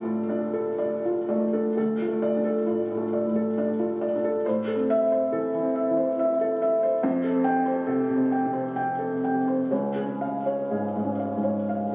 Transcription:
Already playing: D2 A2 A3 D4 F4 A4 D5
0.03 A2
0.29 D4 D5
0.54 A4
0.78 D5
1.05 F4
1.29 A3 D5
1.53 D4 A4
1.77 D2 A4
2.02 F4
2.07 A3
2.22 D5
2.37 D4
2.44 A4
2.66 A2 F4
2.91 A2
2.97 A3
3.13 D5
3.26 A2
3.36 A4
3.58 D4 D5
3.79 F4
4.01 D5
4.16 D4
4.24 A4
4.46 A2 C5
4.68 A4
4.75 C4
4.90 E5
5.12 C5
5.32 E3 A4
5.54 E3
5.62 C4
5.76 E5
5.90 E3
5.97 C5
6.19 E5
6.41 A4
6.62 E5
6.83 C5
7.03 F2 C5
7.24 A4
7.31 C4
7.44 G5
7.66 C5
7.87 C3 A4
8.09 C3
8.16 C4
8.32 G5
8.46 C3
8.53 C5
8.76 G5
8.99 A4
9.24 G5
9.48 C5
9.71 C#2 C#5
9.96 G#4
10.03 C#4
10.21 F5
10.46 C#5
10.71 G#2 G#4
10.96 G#2
11.04 C#4
11.19 F5
11.36 G#2
11.43 C#5
11.69 F5

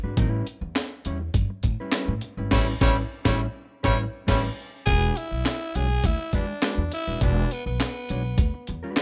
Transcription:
0.03 G#1 G#3 D4 F#4 B4
0.17 A1 F#3 C4 D#4 A#4, kick, closed hi-hat, tambourine
0.29 G3 C#4 E4 B4
0.47 closed hi-hat, tambourine
0.61 E2, muted clean electric guitar stroke
0.75 muted clean electric guitar stroke, snare, clap, closed hi-hat, tambourine
1.05 E2 G3 C#4 E4 C#5, closed hi-hat, tambourine
1.21 muted clean electric guitar stroke
1.34 G2, muted clean electric guitar stroke, kick, closed hi-hat, tambourine
1.50 muted clean electric guitar stroke
1.63 A2, kick, closed hi-hat, tambourine
1.80 G3 C#4 E4 B4
1.92 G3 C#4 E4 B4, snare, clap, closed hi-hat, tambourine
2.08 A2
2.21 muted clean electric guitar stroke, closed hi-hat, tambourine
2.37 G#1 G3 C#4 E4 B4
2.51 A1 G3 C#4 E4 B4 C#5, kick, snare, crash
2.81 A1 G3 C#4 E4 B4 C#5, kick, snare
3.25 A1 G3 C#4 E4 C#5, kick, snare
3.83 A1 G3 C#4 E4 B4 C#5, kick, snare
4.27 A1 G3 C#4 E4 B4 C#5, kick, snare, crash
4.86 E1 G3 C#4 F4 G#4 A#4, kick, closed hi-hat
4.97 G#3 D4 F#4 B4
5.17 E4, closed hi-hat, tambourine
5.31 B1, muted clean electric guitar stroke
5.45 muted clean electric guitar stroke, snare, clap, closed hi-hat, tambourine
5.75 B1 G#3 D4 F#4 G#4 C#5, closed hi-hat, tambourine
5.90 muted clean electric guitar stroke
6.04 D2 E4, kick, closed hi-hat, tambourine
6.19 muted clean electric guitar stroke
6.33 E2 G#3 D4 F#4 B4, kick, closed hi-hat, tambourine
6.48 muted clean electric guitar stroke
6.62 G#3 D4 F#4 B4, snare, clap, closed hi-hat, tambourine
6.78 E2
6.92 E4, muted clean electric guitar stroke, closed hi-hat
7.07 D#1 G#3 D4 F#4 B4
7.21 E1 G#3 D4 F#4 B4, kick, closed hi-hat
7.51 B3, closed hi-hat, tambourine
7.66 B1 B3, muted clean electric guitar stroke
7.80 muted clean electric guitar stroke, snare, clap, closed hi-hat, tambourine
8.09 B1 G#3 D4 F#4 C#5, closed hi-hat, tambourine
8.25 muted clean electric guitar stroke
8.38 D2, muted clean electric guitar stroke, kick, closed hi-hat, tambourine
8.54 muted clean electric guitar stroke
8.67 E2, closed hi-hat, tambourine
8.83 G#3 D4 F#4 B4
8.97 G#3 D4 F#4 B4, snare, clap, closed hi-hat, tambourine

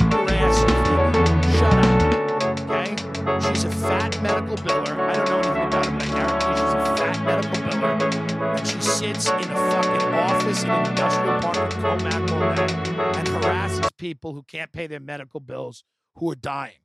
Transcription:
Already playing: A3
0.00 A1
0.11 D3 B3 C#4 D4 F#4 A4, closed hi-hat
0.28 A1 A4, closed hi-hat
0.40 C#4 D4 F#4 A4
0.57 snare, closed hi-hat
0.69 B1, snare, closed hi-hat
0.85 E2, closed hi-hat
0.97 C#4 D4 F#4 C#5
1.13 C#4 D4 F#4 A4, snare, closed hi-hat
1.26 closed hi-hat
1.43 closed hi-hat
1.54 C#4 D4 F#4 A4, snare
1.71 B1, closed hi-hat
1.83 snare, closed hi-hat
2.00 D2, closed hi-hat
2.12 snare
2.28 closed hi-hat
2.39 F#2 C#3 E3 F#3 A3 E4 G#4 A4 C#5, closed hi-hat
2.57 closed hi-hat
2.68 F#3 E4 G#4 A4 C#5
2.86 closed hi-hat
2.98 closed hi-hat
3.14 closed hi-hat
3.26 F#3 E4 G#4 A4 C#5
3.43 F#3 E4 G#4 A4 C#5, closed hi-hat
3.55 closed hi-hat
3.72 closed hi-hat
3.83 F#3 E4 G#4 A4 C#5
4.00 closed hi-hat
4.12 closed hi-hat
4.28 F#3 E4 G#4 A4 C#5, closed hi-hat
4.57 closed hi-hat
4.68 D2 D3 F#3 C#4 E4 F#4 A4 C#5, closed hi-hat
4.86 closed hi-hat
4.97 D3 E4 F#4 A4 C#5
5.14 closed hi-hat
5.26 closed hi-hat
5.43 closed hi-hat
5.54 D3 E4 F#4 A4 E5
5.71 D3 E4 F#4 A4 C#5, closed hi-hat
5.83 closed hi-hat
6.00 closed hi-hat
6.03 closed hi-hat
6.06 closed hi-hat
6.09 D3 E4 F#4 A4 C#5, closed hi-hat
6.12 closed hi-hat
6.16 closed hi-hat
6.20 closed hi-hat
6.24 closed hi-hat
6.28 closed hi-hat
6.41 closed hi-hat
6.57 closed hi-hat
6.86 closed hi-hat
6.97 A2 E3 G#3 A3 E4 G#4 B4 C#5, closed hi-hat
7.14 closed hi-hat
7.26 A3 E4 G#4 B4 C#5
7.42 closed hi-hat
7.54 closed hi-hat
7.71 closed hi-hat
7.83 A3 E4 G#4 B4 C#5
7.99 A3 E4 G#4 B4 C#5, closed hi-hat
8.12 closed hi-hat
8.28 closed hi-hat
8.40 A3 E4 G#4 B4 C#5
8.57 closed hi-hat
8.69 closed hi-hat
8.85 A3 E4 G#4 B4 C#5, closed hi-hat
9.14 closed hi-hat
9.26 B2 F#3 A3 D4 F#4 A4 C#5, closed hi-hat
9.42 closed hi-hat
9.54 B2 D4 F#4 A4 C#5
9.71 closed hi-hat
9.83 closed hi-hat
10.00 closed hi-hat
10.11 B2 D4 F#4 A4 E5
10.28 B2 D4 F#4 A4 C#5, closed hi-hat
10.40 closed hi-hat
10.57 closed hi-hat
10.68 B2 D4 F#4 A4 E5
10.85 closed hi-hat
10.97 B2 D4 F#4 A4 C#5, closed hi-hat
11.13 closed hi-hat
11.26 B2 D4 F#4 A4 D5
11.42 closed hi-hat
11.54 F#2 E3 F#3 E4 F#4 G#4 A4 C#5, closed hi-hat
11.71 closed hi-hat
11.83 F#3 E4 G#4 A4 C#5
11.99 closed hi-hat
12.11 closed hi-hat
12.28 closed hi-hat
12.40 F#3 E4 G#4 A4 C#5
12.57 F#3 E4 G#4 A4 C#5, closed hi-hat
12.68 closed hi-hat
12.85 closed hi-hat
12.97 F#3 E4 G#4 A4 C#5
13.14 closed hi-hat
13.26 closed hi-hat
13.43 F#3 E4 G#4 A4 C#5, closed hi-hat
13.83 D2 D3 C#4 E4 F#4 A4 C#5, closed hi-hat

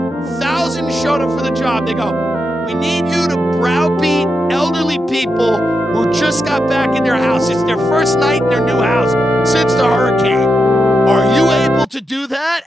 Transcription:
Already playing: A4
0.11 E2 A#3 D4 A#4
0.28 A#3
0.42 C4
0.74 C4 E4 A4 C5
1.08 A#3
1.38 A3 C4 G4
1.71 G3 G4
2.03 G3 C5 E5
2.35 A#3 A#4
2.68 F2 A3 F4 A4 D5
3.33 G3 A4 C5
3.65 F3
3.95 D4 G4 C5
4.28 F4
4.59 C4 E4
4.92 F4
5.09 G4
5.23 A1 A3 F4 C5 F5
5.55 E4
5.87 F3 F4 D5
6.17 E4
6.34 D4
6.48 A3 C4 C5
6.82 G3
7.13 F3 A4 C5
7.43 F4
7.75 B1 E3 G4 D5 F5
8.40 B4 D5 F5
8.57 A4
8.71 G4
8.88 B4
9.03 D3 A4
9.36 E3
9.67 F3
9.97 G3 G4
10.30 C2 C4 C5 E5
10.63 A3
10.96 G3
11.59 E3

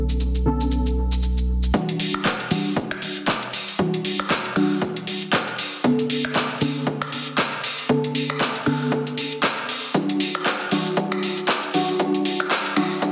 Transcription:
Already playing: B1 D3 B3 C#4 A4
0.09 shaker
0.20 shaker
0.35 shaker
0.46 D3 B3 C#4 A4
0.61 shaker
0.71 shaker
0.86 shaker
1.12 shaker
1.23 shaker
1.38 shaker
1.63 shaker
1.74 E3 G3 D4 F#4, kick, closed hi-hat
1.89 closed hi-hat
2.00 open hi-hat
2.14 finger snap
2.25 kick, clap, closed hi-hat
2.40 closed hi-hat
2.51 E3 G3 D4 F#4, open hi-hat
2.76 kick, closed hi-hat
2.91 finger snap, closed hi-hat
3.02 open hi-hat
3.17 closed hi-hat
3.28 kick, clap, closed hi-hat
3.43 closed hi-hat
3.53 open hi-hat
3.68 open hi-hat
3.79 E3 G3 D4 F#4, kick, closed hi-hat
3.94 closed hi-hat
4.05 open hi-hat
4.20 finger snap
4.30 kick, clap, closed hi-hat
4.45 closed hi-hat
4.56 E3 G3 D4 F#4, finger snap, open hi-hat
4.82 kick, closed hi-hat
4.96 closed hi-hat
5.07 open hi-hat
5.22 closed hi-hat
5.33 kick, clap, closed hi-hat
5.48 closed hi-hat
5.59 open hi-hat
5.84 D3 B3 C#4 A4, kick, closed hi-hat
5.99 closed hi-hat
6.10 open hi-hat
6.25 finger snap
6.35 kick, clap, closed hi-hat
6.50 closed hi-hat
6.61 D3 B3 C#4 A4, open hi-hat
6.87 kick, closed hi-hat
7.02 finger snap, closed hi-hat
7.12 open hi-hat
7.27 closed hi-hat
7.38 kick, clap, closed hi-hat
7.53 closed hi-hat
7.64 open hi-hat
7.79 open hi-hat
7.89 D3 B3 C#4 A4, kick, closed hi-hat
8.04 closed hi-hat
8.15 open hi-hat
8.30 finger snap
8.41 kick, clap, closed hi-hat
8.55 closed hi-hat
8.66 D3 B3 C#4 A4, finger snap, open hi-hat
8.92 kick, closed hi-hat
9.07 closed hi-hat
9.18 open hi-hat
9.32 closed hi-hat
9.43 kick, clap, closed hi-hat
9.58 closed hi-hat
9.69 open hi-hat
9.94 E3 G3 D4 F#4, kick, closed hi-hat, shaker
10.09 closed hi-hat, shaker
10.20 open hi-hat
10.35 finger snap, shaker
10.46 kick, clap, closed hi-hat, shaker
10.61 closed hi-hat, shaker
10.71 E3 G3 D4 F#4, open hi-hat
10.86 shaker
10.97 E3 G3 D4 F#4, kick, closed hi-hat, shaker
11.12 finger snap, closed hi-hat, shaker
11.23 open hi-hat
11.38 closed hi-hat, shaker
11.48 kick, clap, closed hi-hat, shaker
11.63 closed hi-hat, shaker
11.74 E3 G3 D4 F#4, open hi-hat
11.89 open hi-hat, shaker
12.00 E3 G3 D4 F#4, kick, closed hi-hat, shaker
12.14 closed hi-hat, shaker
12.25 open hi-hat
12.40 finger snap, shaker
12.51 kick, clap, closed hi-hat, shaker
12.66 closed hi-hat, shaker
12.76 E3 G3 D4 F#4, finger snap, open hi-hat
12.91 shaker
13.02 E3 G3 D4 F#4, kick, closed hi-hat, shaker

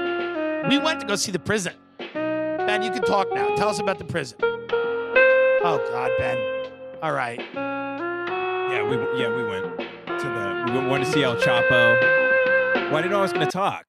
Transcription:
Already playing: A#1 F4
0.04 snare
0.19 snare, open hi-hat
0.34 D#4, open hi-hat
0.63 C#4, muted upright bass stroke
0.79 F#1, kick, open hi-hat
1.25 closed hi-hat
1.54 open hi-hat
1.69 closed hi-hat
1.99 muted upright bass stroke, snare, open hi-hat
2.15 B1 D#4, kick, open hi-hat
2.58 F#4, closed hi-hat
2.89 open hi-hat
3.02 A#4, open hi-hat
3.20 A#1
3.31 F1 G#4
3.49 F#1, kick, open hi-hat
3.95 open hi-hat
4.39 E1 A#4, closed hi-hat
4.69 A#4, kick, ride
4.84 F1
5.14 C5, snare
5.30 closed hi-hat
5.58 G#4, open hi-hat
5.73 A#4, open hi-hat
6.06 C5
6.19 F1, kick, open hi-hat
6.64 closed hi-hat
6.94 kick
7.10 open hi-hat
7.38 muted upright bass stroke, snare
7.54 A#1 C#4, kick, open hi-hat
7.98 F4, closed hi-hat
8.27 F#4, kick, ride
8.77 G#4
8.88 A#1 A#4, high tom
9.19 high tom
9.34 mid tom
9.64 mid tom
9.79 snare
10.07 F4, muted upright bass stroke, kick, crash
10.22 D#2, kick
10.67 F2 F#4, kick, hi-hat pedal, ride
10.97 snare, ride
11.12 F#2 A#4, kick, ride
11.41 C5, ride
11.57 F2, kick, ride
12.01 D#2, kick, snare, hi-hat pedal, ride
12.17 C2
12.31 A1, kick
12.46 C2, kick, ride
12.75 F4, snare, ride
12.91 A#1
13.35 G#1 F#4, kick, hi-hat pedal, ride

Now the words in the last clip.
we went to go see the prison. Ben, you can talk now. Tell us about the prison. Oh, God, Ben. All right. Yeah, we yeah we went to the we wanted to see El Chapo. Well, I didn't know I was going to talk.